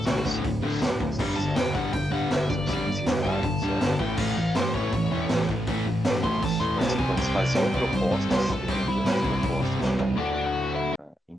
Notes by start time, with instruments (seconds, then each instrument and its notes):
0.05 picked electric bass B1, overdriven electric guitar D2 A2, lead electric guitar F#4, snare, open hi-hat
0.25 picked electric bass D1, overdriven electric guitar D2 A2 D3, kick
0.44 picked electric bass D1, overdriven electric guitar D2 A2, kick, open hi-hat
0.62 picked electric bass A1, overdriven electric guitar D2 A2 D3
0.81 picked electric bass D1, overdriven electric guitar D2 A2, snare, open hi-hat
1.00 picked electric bass D1, overdriven electric guitar D2 A2, kick
1.19 picked electric bass G1, overdriven electric guitar G2 D3 G3, kick, crash
1.36 picked electric bass G1, overdriven electric guitar G2 D3, lead electric guitar A5
1.55 picked electric bass E2, overdriven electric guitar G2 D3, lead electric guitar G5, snare, open hi-hat
1.74 picked electric bass G1, overdriven electric guitar G2 D3 G3, lead electric guitar F#5, kick
1.93 picked electric bass G1, overdriven electric guitar G2 D3, lead electric guitar G5, kick, open hi-hat
2.11 picked electric bass D1, overdriven electric guitar G2 D3 G3, lead electric guitar F#5
2.31 picked electric bass G1, overdriven electric guitar G2 D3, lead electric guitar E5, snare, open hi-hat
2.49 picked electric bass G1, overdriven electric guitar G2 D3, lead electric guitar D5, kick
2.68 picked electric bass G1, overdriven electric guitar G2 D3 G3, lead electric guitar D5, kick, open hi-hat
2.86 picked electric bass G1, overdriven electric guitar G2 D3
3.05 picked electric bass E2, overdriven electric guitar G2 D3, snare, open hi-hat
3.23 picked electric bass G1, overdriven electric guitar G2 D3 G3, lead electric guitar A5, kick
3.43 picked electric bass G1, overdriven electric guitar G2 D3, kick, open hi-hat
3.62 picked electric bass D1, overdriven electric guitar G2 D3 G3
3.80 picked electric bass G1, overdriven electric guitar G2 D3, snare, open hi-hat
3.99 picked electric bass A1, overdriven electric guitar A2 E3 A3, lead electric guitar G5, kick
4.17 picked electric bass A1, overdriven electric guitar A2 E3 A3, lead electric guitar F5, kick, crash
4.37 picked electric bass A1, overdriven electric guitar A2 E3, lead electric guitar F5
4.55 picked electric bass G2, overdriven electric guitar A2 E3, distorted electric guitar A3, lead electric guitar C5, snare, open hi-hat
4.74 picked electric bass A1, overdriven electric guitar A2 E3 A3, lead electric guitar C#5, kick
4.92 picked electric bass A1, overdriven electric guitar A2 E3, distorted electric guitar A3, kick, open hi-hat
5.11 picked electric bass E1, overdriven electric guitar A2 E3 A3
5.29 picked electric bass A1, overdriven electric guitar A2 E3, distorted electric guitar A3, snare, open hi-hat
5.49 picked electric bass A1, overdriven electric guitar A2 E3, distorted electric guitar A3, kick
5.67 picked electric bass A1, overdriven electric guitar A2 E3 A3, kick, open hi-hat
5.86 picked electric bass A1, overdriven electric guitar A2 E3
6.03 picked electric bass G2, overdriven electric guitar A2 E3, distorted electric guitar A3, snare, open hi-hat
6.23 picked electric bass A1, overdriven electric guitar A2 E3 A3, lead electric guitar C6, kick
6.41 picked electric bass A1, overdriven electric guitar A2 E3, distorted electric guitar A3, lead electric guitar A5, kick, open hi-hat
6.60 picked electric bass E1, overdriven electric guitar A2 E3 A3, lead electric guitar C6
6.79 picked electric bass B1, overdriven electric guitar A2 E3, distorted electric guitar A3, lead electric guitar A5, snare, open hi-hat
6.98 picked electric bass C2, overdriven electric guitar C3 G3 C4, lead electric guitar G#5, kick
7.16 picked electric bass C2, overdriven electric guitar C3 G3 C4, lead electric guitar G5, kick, crash
7.35 picked electric bass C2, overdriven electric guitar C3 G3, lead electric guitar D5
7.55 picked electric bass A2, overdriven electric guitar C3 G3, distorted electric guitar C4, lead electric guitar G5, snare, open hi-hat
7.74 picked electric bass C2, overdriven electric guitar C3 G3 C4, lead electric guitar D5, kick
7.92 picked electric bass C2, overdriven electric guitar C3 G3, distorted electric guitar C4, lead electric guitar C5, kick, open hi-hat
8.11 picked electric bass G1, overdriven electric guitar C3 G3 C4, lead electric guitar A4
8.30 picked electric bass C2, overdriven electric guitar C3 G3, distorted electric guitar C4, lead electric guitar C5, snare, open hi-hat
8.48 picked electric bass C2, overdriven electric guitar C3 G3, distorted electric guitar C4, kick
8.53 lead electric guitar A4
8.68 picked electric bass C2, overdriven electric guitar C3 G3 C4, lead electric guitar G4, kick, open hi-hat
8.85 picked electric bass C2, overdriven electric guitar C3 G3, lead electric guitar E4
9.04 picked electric bass A2, overdriven electric guitar C3 G3, distorted electric guitar C4, snare, open hi-hat
9.23 picked electric bass C2, overdriven electric guitar C3 G3 C4, kick
9.43 picked electric bass C2, overdriven electric guitar C3 G3, distorted electric guitar C4, kick, open hi-hat
9.61 picked electric bass G1, overdriven electric guitar C3 G3 C4
9.80 picked electric bass C2, overdriven electric guitar C3 G3, distorted electric guitar C4, snare
9.98 picked electric bass C2, overdriven electric guitar C3 G3, distorted electric guitar C4, floor tom
10.16 overdriven electric guitar D2 A2 D3 A3 F#4, lead electric guitar D4 D5
10.46 lead electric guitar F#4 F#5
10.76 lead electric guitar E4 E5
10.91 overdriven electric guitar D2